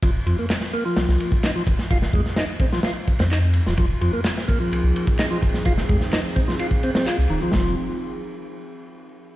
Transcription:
<<
  \new Staff \with { instrumentName = "Ambient pad" } { \time 4/4 \key f \minor \tempo 4 = 128 r1 | r1 | <f c' ees' aes'>1~ | <f c' ees' aes'>1 |
r1 | }
  \new Staff \with { instrumentName = "Tonewheel organ" } { \time 4/4 \key f \minor f16 r16 f16 bes16 r8 bes16 f4 r16 ees'16 f16 r8 | f'16 r16 aes16 r16 ees'16 r16 c'16 f16 f'16 r8 c'16 ees'16 r8 f16 | f16 r16 f16 bes16 r8 bes16 f4 r16 ees'16 f16 r8 | f'16 r16 aes16 r16 ees'16 r16 c'16 f16 f'16 r16 c'16 c'16 f'16 r16 ees16 f16 |
f8 r2. r8 | }
  \new Staff \with { instrumentName = "Sub bass" } { \clef bass \time 4/4 \key f \minor f,,16 r16 f,16 r4 r16 c,16 c,16 r4 f,,16 r16 | f,,16 r16 f,16 r2 f,8. r16 ees,,16 | f,,16 r16 f,16 r4 r16 c,16 c,16 r4 f,,16 r16 | f,,16 r16 f,16 r2 r8 c,16 ees,,16 r16 |
f,,8 r2. r8 | }
  \new DrumStaff \with { instrumentName = "Drums" } \drummode { \time 4/4 <bd cymr tamb>16 tamb16 cymr16 tamb16 <hc cymr sn tamb>16 <sn tamb>16 cymr16 tamb16 <cymr sn tamb>16 <sn tamb>16 cymr16 <bd tamb>16 <hc cymr sn tamb>16 tamb16 <bd cymr>16 <sn tamb>16 | <bd cymr tamb>16 <sn tamb>16 <bd cymr>16 <sn tamb>16 <hc cymr sn tamb>16 tamb16 <bd cymr>16 <sn tamb>16 <cymr sn tamb>16 tamb16 <bd cymr>16 <cymr sn tamb>16 <hc tamb>16 <cymr tamb>16 cymr16 <sn tamb>16 | <bd cymr tamb>16 tamb16 cymr16 tamb16 <hc cymr sn tamb>16 <sn tamb>16 <bd cymr>16 tamb16 <cymr tamb>16 tamb16 cymr16 <bd tamb>16 <hc cymr sn tamb>16 tamb16 <bd cymr>16 <sn tamb>16 | <bd cymr tamb>16 <sn tamb>16 <bd cymr>16 <sn tamb>16 <hc cymr sn tamb>16 tamb16 <bd cymr>16 <sn tamb>16 <cymr tamb>16 <bd tamb>16 cymr16 <sn tamb>16 <hc cymr tamb>16 tamb8 tamb16 |
<bd sn>4 r4 r4 r4 | }
>>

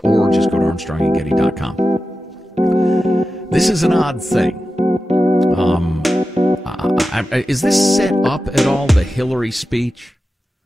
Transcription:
<<
  \new Staff \with { instrumentName = "Tonewheel organ" } { \time 4/4 \key e \minor \tempo 4 = 95 <g b e' g'>8. <g b e' g'>16 r8 <g b e' g'>16 r16 <g b e' g'>16 r8 <g b e' g'>16 r4 | <fis a c' fis'>8. <fis a c' fis'>16 r8 <fis a c' fis'>16 r16 <fis a c' fis'>16 r8 <fis a c' fis'>16 r8 <fis a c' fis'>16 r16 | <fis b d' fis'>8. <fis b d' fis'>16 r8 <fis b d' fis'>16 r16 <fis b d' fis'>16 r8 <fis b d' fis'>16 r4 | <g b d' g'>8. <g b d' g'>16 r8 <g b d' g'>16 r2 r16 | }
  \new DrumStaff \with { instrumentName = "Drums" } \drummode { \time 4/4 r4 r4 r4 r4 | r4 r4 r4 r4 | r4 r8 sn8 r4 sn4 | r4 ss8 sn8 <bd sn>4 r4 | }
>>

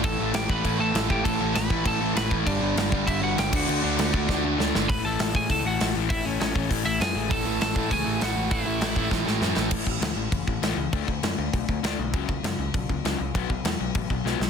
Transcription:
<<
  \new Staff \with { instrumentName = "Lead electric guitar" } { \time 4/4 \key d \major \tempo 4 = 199 <a' a''>4 <g' g''>8 <b' b''>4 <a' a''>4 <g' g''>8 | <a' a''>4 <b' b''>4 <a' a''>4 <b' b''>8. r16 | <d' d''>2 <e' e''>8 <fis' fis''>8 <g' g''>8 <fis' fis''>8~ | <fis' fis''>2. r4 |
\key a \major <b' b''>8 <a' a''>4 <gis' gis''>8 <a' a''>8 <fis' fis''>4 r8 | <e' e''>8 <cis' cis''>8 <cis' cis''>4 r8 <e' e''>8 <gis' gis''>4 | <a' a''>4 <a' a''>4 <gis' gis''>4 <fis' fis''>4 | <e' e''>2 r2 |
r1 | r1 | r1 | r1 | }
  \new Staff \with { instrumentName = "Overdriven electric guitar" } { \clef bass \time 4/4 \key d \major <a, e a>8 <a, e a>8 <a, e a>8 <a, e a>8 <a, e a>8 <a, e a>8 <a, e a>8 <a, e a>8 | <a, e a>8 <a, e a>8 <a, e a>8 <a, e a>8 <a, e a>8 <a, e a>8 <a, e a>8 <a, e a>8 | <g, d g>8 <g, d g>8 <g, d g>8 <g, d g>8 <g, d g>8 <g, d g>8 <g, d g>8 <d a d'>8 | <d a d'>8 <d a d'>8 <d a d'>8 <d a d'>8 <d a d'>8 <d a d'>8 <d a d'>8 <d a d'>8 |
\key a \major <a, e a>8 <a, e a>8 <a, e a>8 <a, e a>8 <a, e a>8 <a, e a>8 <a, e a>8 <a, e a>8 | <a, e a>8 <a, e a>8 <a, e a>8 <a, e a>8 <a, e a>8 <a, e a>8 <a, e a>8 <a, e a>8 | <a, e a>8 <a, e a>8 <a, e a>8 <a, e a>8 <a, e a>8 <a, e a>8 <a, e a>8 <a, e a>8 | <a, e a>8 <a, e a>8 <a, e a>8 <a, e a>8 <a, e a>8 <a, e a>8 <a, e a>8 <a, e a>8 |
<a, e a>8 <a, e>8 <a, e>8 <a, e>8 <a, e>8 <a, e>8 <a, e a>8 <a, e>8 | <d a d'>8 <d a>8 <d a>8 <d a>8 <d a>8 <d a>8 <d a d'>8 <d a>8 | <fis, cis fis>8 <fis, cis>8 <fis, cis>8 <fis, cis>8 <fis, cis>8 <fis, cis>8 <fis, cis fis>8 <fis, cis>8 | <b, fis b>8 <b, fis>8 <b, fis>8 <b, fis>8 <b, fis>8 <b, fis>8 <b, fis b>8 <b, fis>8 | }
  \new Staff \with { instrumentName = "Overdriven electric guitar" } { \clef bass \time 4/4 \key d \major <a, e a>8 <a, e a>8 <a, e a>8 <a, e a>8 <a, e a>8 <a, e a>8 <a, e a>8 <a, e a>8 | <a, e a>8 <a, e a>8 <a, e a>8 <a, e a>8 <a, e a>8 <a, e a>8 <a, e a>8 <a, e a>8 | <g, d g>8 <g, d g>8 <g, d g>8 <g, d g>8 <g, d g>8 <g, d g>8 <g, d g>8 <d a d'>8 | <d a d'>8 <d a d'>8 <d a d'>8 <d a d'>8 <d a d'>8 <d a d'>8 <d a d'>8 <d a d'>8 |
\key a \major r1 | r1 | <a, e a>8 <a, e a>8 <a, e a>8 <a, e a>8 <a, e a>8 <a, e a>8 <a, e a>8 <a, e a>8 | <a, e a>8 <a, e a>8 <a, e a>8 <a, e a>8 <a, e a>8 <a, e a>8 <a, e a>8 <a, e a>8 |
r1 | r1 | r1 | r1 | }
  \new Staff \with { instrumentName = "Picked electric bass" } { \clef bass \time 4/4 \key d \major a,,8 a,,8 a,,8 a,,8 a,,4 a,,8 a,,8 | a,,8 a,,8 a,,8 a,,8 a,,4 a,,8 a,,8 | g,,8 g,,8 g,,8 g,,8 g,,4 g,,8 d,8 | d,8 d,8 d,8 d,8 d,4 d,8 g,,8 |
\key a \major a,,8 a,,8 a,,8 a,8 cis,8 a,,8 a,,8 a,,8 | a,,8 a,,8 a,,8 a,,8 a,,8 a,,8 fis,8 a,,8 | a,,8 a,,8 a,,8 a,8 cis,8 a,,8 a,,8 a,,8 | a,,8 a,,8 a,,8 a,,8 a,,8 a,,8 fis,8 a,,8 |
a,,8 a,,8 d,8 a,,8 fis,,8 a,,8 a,,8 cis,8 | d,8 d,8 fis,8 d,8 b,,8 d,8 d,8 b,,8 | cis,8 cis,8 fis,8 cis,8 b,,8 cis,8 cis,8 cis,8 | b,,8 b,,8 e,8 b,,8 a,,8 b,,8 b,,8 b,,8 | }
  \new DrumStaff \with { instrumentName = "Drums" } \drummode { \time 4/4 <cymc bd>4 <cymc sn>8 bd8 <cymc bd>4 <cymc sn>8 bd8 | <cymc bd>4 <cymc sn>8 bd8 <cymc bd>4 <cymc sn>8 bd8 | <cymc bd>4 <cymc sn>8 bd8 <cymc bd>4 <cymc sn>8 <cymc bd>8 | cymc4 <cymc sn>8 bd8 <bd sn>4 sn8 sn8 |
<hho bd>4 <hho sn>8 bd8 <hho bd>4 <hho sn>4 | <hho bd>4 <hho sn>8 bd8 <hho bd>4 <hho sn>4 | <hho bd>4 <hho sn>8 bd8 <hho bd>4 <hho sn>4 | <hho bd>4 <hho sn>8 bd8 <bd sn>8 sn8 sn8 sn8 |
<cymc bd>8 bd8 <cymc sn>4 <cymc bd>8 bd8 <cymc sn>4 | <cymc bd>8 bd8 <cymc sn>4 <cymc bd>8 bd8 <cymc sn>4 | <cymc bd>8 bd8 <cymc sn>4 <cymc bd>8 bd8 <cymc sn>4 | <cymc bd>8 bd8 <cymc sn>4 <cymc bd>8 bd8 sn8 sn8 | }
>>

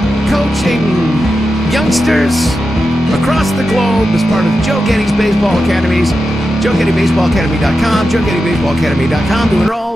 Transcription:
<<
  \new Staff \with { instrumentName = "Distorted electric guitar" } { \clef bass \time 4/4 \key e \major \tempo 4 = 99 <cis, gis, cis>4 <e, b, e>4 <d, a, d>4 <e, b, e>4 | <cis, gis, cis>8 <e, b, e>4 <g, d g>4 <a, e a>4 <gis, dis gis>8 | <cis, gis, cis>4 <e, b, e>4 <d, a, d>4 <e, b, e>4 | <cis, gis, cis>8 <e, b, e>4 <g, d g>8 <e, b, e>4 <cis, gis, cis>8 <a, e a>8 | }
  \new Staff \with { instrumentName = "Distorted electric guitar" } { \clef bass \time 4/4 \key e \major <cis, gis, cis>4 <e, b, e>4 <d, a, d>4 <e, b, e>4 | <cis, gis, cis>8 <e, b, e>4 <g, d g>4 <a, e a>4 <gis, dis gis>8 | <cis, gis, cis>4 <e, b, e>4 <d, a, d>4 <e, b, e>4 | <cis, gis, cis>8 <e, b, e>4 <g, d g>8 <e, b, e>4 <cis, gis, cis>8 <a, e a>8 | }
  \new Staff \with { instrumentName = "Fingered electric bass" } { \clef bass \time 4/4 \key e \major cis,,4 e,,4 d,,4 e,,4 | cis,,8 e,,4 g,,4 a,,4 gis,,8 | cis,,4 e,,4 d,,4 e,,4 | cis,,8 e,,4 g,,8 e,,4 cis,,8 a,,8 | }
  \new DrumStaff \with { instrumentName = "Drums" } \drummode { \time 4/4 <bd cymr>8 cymr8 <cymr sn>8 cymr8 <bd cymr>8 cymr8 <cymr sn>8 cymr8 | <bd cymr>8 <bd cymr>8 <cymr sn>8 <bd cymr>8 cymr8 <bd cymr>8 <cymr sn>8 <bd cymr>8 | <bd cymr>8 cymr8 <cymr sn>8 cymr8 <bd cymr>8 cymr8 <cymr sn>8 cymr8 | <bd cymr>8 <bd cymr>8 <cymr sn>8 <bd cymr>8 bd8 sn16 sn16 toml8 tomfh16 tomfh16 | }
>>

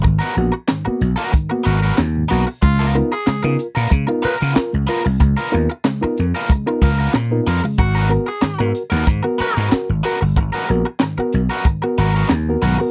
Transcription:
<<
  \new Staff \with { instrumentName = "Tenor saxophone" } { \time 4/4 \key aes \dorian \tempo 4 = 93 r1 | f'8 r16 aes'8. r4 ces''16 r4 r16 | r1 | ges'8 r16 aes'8. r4 ces''16 r4 r16 |
r1 | }
  \new Staff \with { instrumentName = "Overdriven electric guitar" } { \time 4/4 \key aes \dorian r16 <ces' ges' bes'>16 r4 r16 <ces' ges' bes'>16 r8 <ces' ges' bes'>16 <ces' ges' bes'>16 r8 <ces' ges' bes'>16 r16 | r16 <ces' f' bes'>16 r4 r16 <ces' f' bes'>16 r8 <ces' f' bes'>16 <ces' f' bes'>16 r8 <ces' f' bes'>16 r16 | r16 <ces' f' bes'>16 r4 r16 <ces' f' bes'>16 r8 <ces' f' bes'>16 <ces' f' bes'>16 r8 <ces' f' bes'>16 r16 | r16 <ces' ges' bes'>16 r4 r16 <ces' ges' bes'>16 r8 <ces' ges' bes'>16 <ces' ges' bes'>16 r8 <ces' ges' bes'>16 r16 |
r16 <ces' ges' bes'>16 r4 r16 <ces' ges' bes'>16 r8 <ces' ges' bes'>16 <ces' ges' bes'>16 r8 <ces' ges' bes'>16 r16 | }
  \new Staff \with { instrumentName = "Reed electric piano" } { \time 4/4 \key aes \dorian <aes, ees>16 <ces' ges'>16 <bes ces' ges'>16 r16 <aes, ees>16 <bes ces' ges'>16 r8 <aes, ees>16 <bes ces' ges'>16 <ces' ges'>16 r16 <ces' ges'>16 <aes, ees>16 <bes ces' ges'>16 r16 | <des aes>16 <f' bes'>16 <ces' ees' f' bes'>16 r16 <des aes>16 <ces' ees' f' bes'>16 <f' bes'>16 r16 <des aes>16 <ces' ees' f' bes'>16 <f' bes'>16 r16 <f' bes'>16 <des aes>16 <f' bes'>16 r16 | <des aes>16 <f' bes'>16 <ces' ees' f' bes'>16 r16 <des aes>16 <ces' ees' f' bes'>16 <f' bes'>16 r16 <des aes>16 <ces' ees' f' bes'>16 <f' bes'>16 r8 <ces' ees' f' bes'>16 r16 <des aes>16 | <aes, ees>16 <ges' bes'>16 <ces' ges' bes'>16 r16 <aes, ees>16 <ces' ges' bes'>16 <ges' bes'>16 r16 <aes, ees>16 <ces' ges' bes'>16 <ges' bes'>16 r16 <ges' bes'>16 <aes, ees>16 <ges' bes'>16 r16 |
<aes, ees>16 <ges' bes'>16 <ces' ges' bes'>16 r16 <aes, ees>16 <ces' ges' bes'>16 r8 <aes, ees>16 <ces' ges' bes'>16 r8. <ces' ges' bes'>16 <aes, ees>16 <ces' ges' bes'>16 | }
  \new Staff \with { instrumentName = "Slap bass" } { \clef bass \time 4/4 \key aes \dorian aes,,16 r16 bes,,16 r8. ces,16 r8. aes,,8 ees,8 ces,16 r16 | des,8. r8 des16 r16 bes,16 des16 r8 des16 r16 des,16 r16 c,16 | des,16 r16 ees,16 r8. f,16 r8. des,8 bes,8 f,16 r16 | aes,,8. r8 aes,16 r16 ees,16 aes,16 r8 aes,16 r16 aes,,16 r16 g,,16 |
aes,,16 r16 bes,,16 r8. ces,16 r8. aes,,8 ees,8 ces,16 r16 | }
  \new DrumStaff \with { instrumentName = "Drums" } \drummode { \time 4/4 <hh bd>8 hh8 <hc hh sn>8 hh8 <hh bd>8 hh8 <hc hh sn>8 hho8 | <hh bd>8 hh8 <hc hh sn>8 hh8 <hh bd>8 hh8 <hc hh sn>8 hho8 | <hh bd>8 hh8 <hc hh sn>8 hh8 <hh bd>8 <hh bd>8 <hc hh sn>8 hho8 | <hh bd>8 hh8 <hc hh sn>8 hh8 <hh bd>8 hh8 <hc hh sn>8 hho8 |
<hh bd>8 hh8 <hc hh sn>8 hh8 <hh bd>8 hh8 <hc hh sn>8 hho8 | }
>>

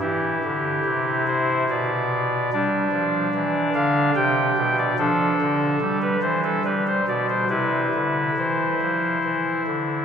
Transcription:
<<
  \new Staff \with { instrumentName = "Pipe organ" } { \time 3/4 \key c \major \tempo 4 = 72 << { g'4. c''8 d''4 | d''4. f''8 g''8. d''16 | a'4~ a'16 b'16 c''16 a'16 b'16 c''16 d''16 c''16 | b'4 c''4. r8 | } \\ { e'2 r4 | d'2 r4 | d'4 r2 | e'2. | } >> }
  \new Staff \with { instrumentName = "Pipe organ" } { \clef bass \time 3/4 \key c \major e8 d8 c4 b,4 | g8 f8 e8 d8 c8 b,8 | f8 d8 g8 e8 g8 b,8 | c8 d8 e8 f8 e8 d8 | }
>>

